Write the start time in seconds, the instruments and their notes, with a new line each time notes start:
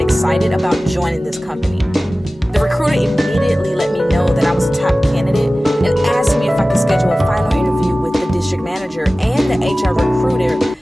Already playing: tine electric piano C#3 G#3 B3 E4 F#4 G#4 A4 B4 C#5, glockenspiel E6
0.09 fingered electric bass F#1, tine electric piano E3 G#3 A#3, glockenspiel F#6, kick, closed hi-hat, low conga
0.25 tine electric piano C#5, muted conga
0.40 closed hi-hat, high conga
0.58 snare
0.70 muted fingered electric bass stroke, snare, closed hi-hat, muted conga
0.86 fingered electric bass C#2, muted conga, high conga, low conga
1.01 closed hi-hat, high conga
1.33 closed hi-hat
1.48 muted conga
1.63 fingered electric bass F#2, kick, closed hi-hat, high conga
1.80 fingered electric bass F#2, kick, high conga
1.94 fingered electric bass F#1, snare, closed hi-hat
2.11 closed hi-hat, muted conga, high conga
2.25 closed hi-hat, low conga
2.42 fingered electric bass A#1, kick
2.56 fingered electric bass B1, tine electric piano D5, kick, closed hi-hat, muted conga, low conga
2.86 tine electric piano D3 A3 C#4, closed hi-hat, high conga
2.97 tine electric piano B4
3.04 snare
3.17 glockenspiel A6, muted fingered electric bass stroke, snare, closed hi-hat, muted conga
3.35 fingered electric bass F#1, tine electric piano C#5, muted conga, high conga, low conga
3.49 closed hi-hat, high conga
3.64 closed hi-hat
3.79 tine electric piano A4, closed hi-hat, muted conga
4.00 tine electric piano B4
4.09 fingered electric bass F#2, tine electric piano D3 A3 C#4, kick, closed hi-hat, high conga
4.20 tine electric piano C#5
4.27 fingered electric bass B2, kick, high conga
4.41 fingered electric bass B1, tine electric piano A4, snare, closed hi-hat, muted conga
4.58 tine electric piano B4, muted conga, high conga
4.72 closed hi-hat, low conga
4.83 tine electric piano C#5
4.89 fingered electric bass A1, kick
5.03 fingered electric bass B1, tine electric piano D3 A3 C#4, kick, closed hi-hat, low conga
5.19 muted conga
5.33 tine electric piano G#4, closed hi-hat, high conga
5.65 tine electric piano A4, muted fingered electric bass stroke, snare, closed hi-hat, muted conga
5.81 fingered electric bass F#1, high conga, low conga
5.87 tine electric piano B4
5.96 glockenspiel B5, snare, closed hi-hat, high conga
6.07 tine electric piano C#5
6.12 closed hi-hat
6.27 tine electric piano D3 A3 C#4 D5, kick, snare
6.43 muted conga
6.48 tine electric piano E5
6.57 fingered electric bass B1, high tom, high conga
6.70 tine electric piano D5, high conga
6.75 fingered electric bass B2, high tom
6.89 fingered electric bass B1, tine electric piano F#5, mid tom, muted conga
7.05 muted conga, high conga
7.11 tine electric piano E5
7.19 fingered electric bass A1, glockenspiel D6, floor tom, low conga
7.37 floor tom
7.47 tine electric piano A3 C#4, glockenspiel A5, kick, closed hi-hat
7.52 fingered electric bass B1, tine electric piano D4 E4, muted conga
7.61 tine electric piano F#4
7.67 muted conga
7.82 closed hi-hat, high conga
8.13 muted fingered electric bass stroke, snare, closed hi-hat
8.29 fingered electric bass F#1, muted conga, high conga, low conga
8.44 closed hi-hat, high conga
8.75 closed hi-hat, muted conga
8.91 muted conga
9.06 fingered electric bass F#2, kick, closed hi-hat, high conga
9.22 fingered electric bass B2, kick, high conga
9.36 fingered electric bass B1, tine electric piano A3 C#4 D4 F#4, snare, closed hi-hat
9.54 closed hi-hat, high conga
9.67 glockenspiel B5, closed hi-hat, low conga
9.85 fingered electric bass A1, kick
9.96 fingered electric bass B1, tine electric piano A3 C#4, glockenspiel A5, kick, closed hi-hat, muted conga
10.01 tine electric piano D#4 F#4
10.14 muted conga
10.30 closed hi-hat, high conga
10.48 snare
10.61 muted fingered electric bass stroke, snare, closed hi-hat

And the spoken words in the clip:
excited about joining this company. The recruiter immediately let me know that I was a top candidate and asked me if I could schedule a final interview with the district manager and the HR recruiter